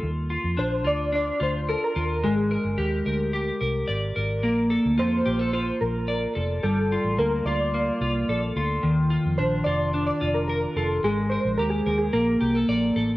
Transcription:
<<
  \new Staff \with { instrumentName = "Synth keys" } { \time 4/4 \key ees \lydian \tempo 4 = 109 r4 c''8 d''8 d''8 c''8 a'16 bes'8. | aes'4 r2. | r4 c''4 c''8 bes'4 r8 | a'4 bes'8 d''2 r8 |
r4 c''8 d''8. d''8 bes'16 bes'8 a'8 | aes'8 c''8 bes'16 aes'8 aes'16 bes'4 r4 | }
  \new Staff \with { instrumentName = "Clean electric guitar" } { \time 4/4 \key ees \lydian r8 f'8 d'8 f'8 d'8 f'8 bes'8 f'8 | aes8 bes'8 g'8 bes'8 g'8 bes'8 d''8 bes'8 | bes8 a'8 f'8 g'16 a'16 f'4 d''8 a'8 | g8 f'8 bes8 f'8 bes8 f'8 a'8 f'8 |
ees8 f'8 d'8 f'8 d'8 f'8 bes'8 f'8 | aes8 bes'8 g'8 bes'8 bes8 g'16 a'16 d''8 a'8 | }
  \new Staff \with { instrumentName = "Fingered electric bass" } { \clef bass \time 4/4 \key ees \lydian ees,8. f,16 bes,,8 d,4 d,8. r16 ees,8 | aes,,8. g,,16 ees,8 d,4 c,8 aes,,8 aes,,8 | bes,,8. d,16 f,8 bes,,4 bes,,4 f,,8 | g,,8. a,,16 d,8 d,4 c,8 bes,,8 d,8 |
ees,8. f,16 bes,,8 f,,4 f,,4 f,,8 | aes,,8. bes,,16 ees,8 ees,8 bes,,8 c,8 bes,,8 a,,8 | }
>>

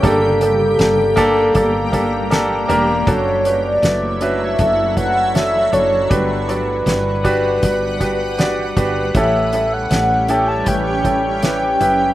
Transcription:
<<
  \new Staff \with { instrumentName = "Soft synth lead" } { \time 4/4 \key g \lydian \tempo 4 = 79 a'2.~ a'8 r8 | cis''8. d''8. e''4 fis''8 e''8 cis''8 | b'2.~ b'8 r8 | e''8. fis''8. g''16 a''16 g''4 g''4 | }
  \new Staff \with { instrumentName = "Grand piano" } { \time 4/4 \key g \lydian <bes d' g' a'>8 <bes d' g' a'>8 <bes d' g' a'>8 <bes d' g' a'>8 <bes d' g' a'>8 <bes d' g' a'>8 <bes d' g' a'>8 <bes d' g' bes'>8 | <cis' d' fis' a'>8 <cis' d' fis' b'>8 <a d' fis' b'>8 <cis' d' fis' b'>8 <cis' d' fis' a'>8 <cis' d' fis' b'>8 <cis' d' fis' a'>8 <cis' d' fis' a'>8 | <d' fis' g' b'>8 <d' fis' g' d''>8 <d' fis' g' b'>8 <d' fis' g' b'>8 <d' fis' g' b'>8 <d' fis' g' b'>8 <d' fis' g' d''>8 <d' fis' g' b'>8 | <cis' e' g' a'>8 <cis' e' g' a'>8 <cis' e' g' a'>8 <cis' e' g' a'>8 <cis' e' g' b'>8 <cis' e' g' a'>8 <cis' e' g' b'>8 <cis' e' g' b'>8 | }
  \new Staff \with { instrumentName = "Grand piano" } { \clef bass \time 4/4 \key g \lydian <g, d>4. r2 r8 | fis4. r2 r8 | <g, d>4. r2 r8 | <a, e>4. r2 r8 | }
  \new Staff \with { instrumentName = "Ambient pad" } { \time 4/4 \key g \lydian <g bes g'>1 | <fis a e'>1 | <g b' fis''>1 | <g cis' g'>1 | }
  \new Staff \with { instrumentName = "Fretless electric bass" } { \clef bass \time 4/4 \key g \lydian g,,4 g,,4 g,,4. e,,8 | fis,,4 fis,,4 fis,,4. fis,,8 | g,,4 g,,4 g,,4. g,,8 | a,,4 a,,4 a,,4. fis,,8 | }
  \new DrumStaff \with { instrumentName = "Drums" } \drummode { \time 4/4 <hh bd>8 hh8 <hh sn>8 <hh bd>8 <hh bd>8 <hh bd>8 <hh sn>8 hh8 | <hh bd>8 hh8 <hh sn>8 hh8 <hh bd>8 <hh bd>8 <hh sn>8 hh8 | <hh bd>8 hh8 <hh sn>8 <hh bd>8 <hh bd>8 <hh bd>8 <hh sn>8 <hh bd>8 | <hh bd>8 hh8 <hh sn>8 hh8 <hh bd>8 <hh bd>8 <hh sn>8 hh8 | }
>>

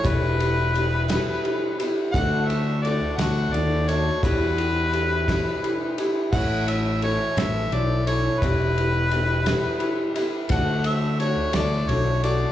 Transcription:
<<
  \new Staff \with { instrumentName = "Harmonica" } { \time 6/8 \key e \dorian \tempo 4. = 57 b'2~ b'8 r8 | fis''8 e''8 d''8 fis''8 d''8 cis''8 | b'2~ b'8 r8 | fis''8 e''8 cis''8 e''8 d''8 cis''8 |
b'2~ b'8 r8 | fis''8 e''8 cis''8 d''8 cis''8 d''8 | }
  \new Staff \with { instrumentName = "Upright piano" } { \time 6/8 \key e \dorian <e' g' b'>8 <e' g' b'>8 <e' g' b'>8 r8 <e' g' b'>8 <e' g' b'>8 | <d' fis' a'>8 <d' fis' a'>8 <d' fis' a'>8 r8 <d' fis' a'>8 <d' fis' a'>8 | <e' g' b'>8 <e' g' b'>8 <e' g' b'>8 r8 <e' g' b'>8 <e' g' b'>8 | <e' a' cis''>8 <e' a' cis''>8 <e' a' b'>8 r8 <e' a' cis''>8 <e' a' cis''>8 |
<e' g' b'>8 <e' g' b'>8 <e' g' b'>8 r8 <e' g' b' b''>8 <e' g' b' e''>8 | <d' fis' a'>8 <d' fis' a'>8 <d' fis' a'>8 r8 <d' fis' a'>8 <d' fis' a'>8 | }
  \new Staff \with { instrumentName = "Steel-string acoustic guitar" } { \time 6/8 \key e \dorian <e, b, e g b e'>4 <e g b e'>8 <e, b, e g b e'>4 <e g b e'>8 | <d a d' fis'>4 <d a d' fis'>8 <d a d' fis'>4 <a d' fis'>8 | <e, b, e g b e'>4 <e g b e'>8 <e, b, e g b e'>4 <e g b e'>8 | <a, e a cis' e'>4 <e a cis' e'>8 <a, e a e'>4 <a cis' e'>8 |
<e, b, e g b e'>4 <e g b e'>8 <e, b, e g b e'>4 <e g b e'>8 | <d a d' fis'>4 <d a d' fis'>8 <d a d' fis'>4 <a d' fis'>8 | }
  \new Staff \with { instrumentName = "Fingered electric bass" } { \clef bass \time 6/8 \key e \dorian e,,2 r4 | d,4. d,8 dis,4 | e,2 r4 | a,,4. a,,8 b,,4 |
e,,2 r4 | d,4. d,8 b,,4 | }
  \new DrumStaff \with { instrumentName = "Drums" } \drummode { \time 6/8 <bd cymr>8 cymr8 cymr8 <cymr sn>8 cymr8 cymr8 | <bd cymr>8 cymr8 cymr8 <cymr sn>8 cymr8 cymr8 | <bd cymr>8 cymr8 cymr8 <bd cymr sn>8 cymr8 cymr8 | <cymc bd>8 cymr8 cymr8 <cymr sn>8 cymr8 cymr8 |
<bd cymr>8 cymr8 cymr8 <cymr sn>8 cymr8 cymr8 | <bd cymr>8 cymr8 cymr8 <cymr sn>8 cymr8 cymr8 | }
>>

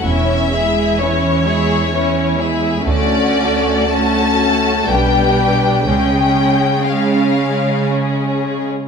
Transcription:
<<
  \new Staff \with { instrumentName = "Violin section" } { \time 3/4 \key cis \phrygian \tempo 4 = 61 e''4 cis''4. r8 | d''4 a''4 g''4 | g''4 eis''4 r4 | }
  \new Staff \with { instrumentName = "Violin section" } { \time 3/4 \key cis \phrygian <e' cis''>8 <gis' e''>8 <e' cis''>8 <gis' e''>8 <e' cis''>8 <gis' e''>8 | <fis' a'>4 <fis' a'>4 <g' b'>4 | <cis' gis'>4 <cis' gis'>2 | }
  \new Staff \with { instrumentName = "Viola section" } { \time 3/4 \key cis \phrygian <e cis'>8 <gis e'>8 <e cis'>8 <gis e'>8 <e cis'>8 <gis e'>8 | <a cis'>4 <a cis'>4 <g d'>4 | <gis cis'>4 <gis cis'>2 | }
  \new Staff \with { instrumentName = "Cello section" } { \clef bass \time 3/4 \key cis \phrygian e,2. | d,2 b,4 | cis2. | }
  \new Staff \with { instrumentName = "Double bass section" } { \clef bass \time 3/4 \key cis \phrygian e,,4 r2 | d,4 r4 b,,4 | cis,4 r2 | }
>>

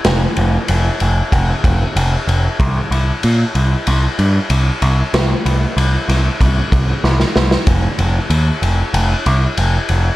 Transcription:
<<
  \new Staff \with { instrumentName = "Picked electric bass" } { \clef bass \time 4/4 \key c \dorian \tempo 4 = 94 f,,8 f,,8 f,,8 f,,8 f,,8 f,,8 f,,8 f,,8 | c,8 c,8 bes,8 c,8 c,8 g,8 c,8 c,8 | c,8 c,8 c,8 c,8 c,8 c,8 c,8 c,8 | f,,8 f,,8 ees,8 f,,8 f,,8 c,8 f,,8 f,,8 | }
  \new DrumStaff \with { instrumentName = "Drums" } \drummode { \time 4/4 <cymr sn>8 cymr8 cymr8 cymr8 <bd cymr>8 <bd cymr>8 cymr8 cymr8 | <bd cymr>8 cymr8 cymr8 cymr8 cymr8 cymr8 cymr8 cymr8 | <cymr sn>8 cymr8 cymr8 <cymr sn>8 <bd cymr>8 <bd cymr>8 sn16 sn16 sn16 sn16 | <bd cymr>8 cymr8 cymr8 cymr8 cymr8 cymr8 cymr8 cymr8 | }
>>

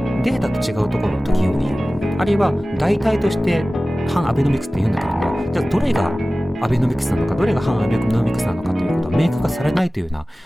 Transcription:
<<
  \new Staff \with { instrumentName = "Clean electric guitar" } { \time 4/4 \key fis \minor \tempo 4 = 122 <dis' a' cis''>8 r16 <dis' a' cis''>16 <dis' a' dis''>8 r16 <dis' a' dis''>16 <dis' a' cis''>8 r16 <dis' a' cis''>16 r16 <dis' a' cis''>16 <dis' a' cis''>16 r16 | <a e' gis'>8 <a e' a'>16 <a e' gis'>16 r16 <a e' gis'>8 r8 <a e' gis'>16 <a e' gis'>16 r16 <a e' gis'>8 r16 <b d' gis'>16 | <b d' gis'>8 r16 <b d' gis'>16 <b d' b'>8 r16 <b d' b'>16 <b d' gis'>8 r16 <b d' gis'>16 r16 <b d' gis'>16 <b d' gis'>16 r16 | <a e' gis'>8 <a e' a'>16 <a e' gis'>16 r16 <a e' gis'>8 r8 <a e' gis'>16 <a e' gis'>16 r16 <a e' gis'>8 r16 <dis' a' cis''>16 |
<dis' a' cis''>8 r16 <dis' a' cis''>16 <dis' a' dis''>8 r16 <dis' a' dis''>16 r8 <fis' gis' d''>8 r16 <fis' gis' d''>16 <fis' gis' d''>16 r16 | }
  \new Staff \with { instrumentName = "Tine electric piano" } { \time 4/4 \key fis \minor <a cis' dis' fis'>4 r4. <a cis' dis' fis'>4 r8 | <a cis' e' gis'>4. r4 <a cis' e' gis'>4 <b d' fis' gis'>8~ | <b d' fis' gis'>4 r4. <b d' fis' gis'>4 r8 | <a cis' e' gis'>4. r4 <a cis' e' gis'>4 <a cis' dis' fis'>8~ |
<a cis' dis' fis'>4 r4 <gis b d' fis'>8 <gis b d' fis'>4 r8 | }
  \new Staff \with { instrumentName = "French horn section" } { \clef bass \time 4/4 \key fis \minor << { dis'1 | e'1~ | e'1~ | e'2.~ e'8 dis'8~ |
dis'2 fis'2 | } \\ { <cis a>1 | <a, gis'>2.~ <a, gis'>8 <d gis>8~ | <d gis>1 | <a, gis'>2.~ <a, gis'>8 <cis a>8~ |
<cis a>2 <d gis>2 | } >> }
  \new Staff \with { instrumentName = "Fingered electric bass" } { \clef bass \time 4/4 \key fis \minor b,,8 b,,8. r16 b,,8 cis,8 fis,8 cis,8 e,,8 | fis,,8 fis,,8. r16 a,,8 cis,8 a,,8 fis,,8 e,,8~ | e,,8 e,,8. r16 e,,8 fis,,8 gis,,8 e,,8 e,,8 | fis,,8 fis,,8. r16 a,,8 cis,8 a,,8 fis,,8 b,,8~ |
b,,8 b,,8. r16 fis,8 e16 r16 e16 b,16 b,,16 r16 d,16 e,16 | }
>>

